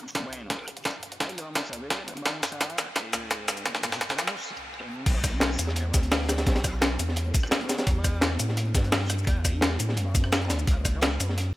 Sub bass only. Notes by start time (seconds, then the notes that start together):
5.06 B1
5.59 E2
5.94 D2
6.47 B1
6.99 E2
7.87 E2
8.40 A2
8.75 G2
9.27 E2
9.80 A2
9.97 F#2
10.50 D2
10.67 C#2
11.20 F#2